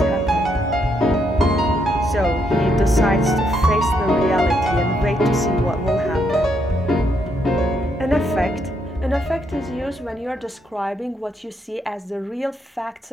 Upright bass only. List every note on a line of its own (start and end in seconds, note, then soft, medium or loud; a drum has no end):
0.00 0.26 F2 medium
0.27 0.54 F#2 medium
0.55 0.82 G#2 medium
0.83 1.10 A#2 medium
1.11 1.37 F#2 medium
1.38 1.66 F2 medium
1.67 1.94 D#2 medium
1.95 2.22 C#2 medium
2.23 2.50 G#1 medium
2.50 2.78 F1 medium
2.78 3.05 A1 medium
3.06 3.34 C2 medium
3.34 3.50 C#2 medium
3.51 muted upright bass stroke soft
3.62 3.89 D#2 medium
3.90 4.17 F2 medium
4.18 4.45 F#2 medium
4.46 4.73 G#2 medium
4.74 5.01 A#2 medium
5.02 5.29 C3 medium
5.30 5.58 C#3 medium
5.58 5.74 A#2 medium
5.76 muted upright bass stroke soft
5.86 6.14 G#2 medium
6.14 6.42 F#2 medium
6.42 6.69 C#2 medium
6.70 6.97 F2 medium
6.98 7.26 A#1 medium
7.26 7.54 C2 medium
7.54 7.64 C#2 medium
7.64 7.72 A#1 medium
7.73 7.82 F#1 medium
7.83 8.10 D#2 medium
8.11 8.38 F2 medium
8.39 8.66 F#2 medium
8.67 8.94 F2 medium
8.95 9.22 C#2 medium
9.23 9.50 D#2 medium
9.51 9.78 F2 medium
9.79 9.89 F#2 medium
9.89 9.97 D#2 soft
9.98 10.06 C#2 medium
10.07 10.23 D#2 medium
10.24 muted upright bass stroke soft
10.35 10.51 F2 medium
10.52 muted upright bass stroke soft
10.63 10.90 C#2 medium
10.91 11.18 C2 medium
11.19 11.47 A1 medium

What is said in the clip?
happen. So he decides to face the reality and wait to see what will happen. An effect. An effect is used when you are describing what you see as the real facts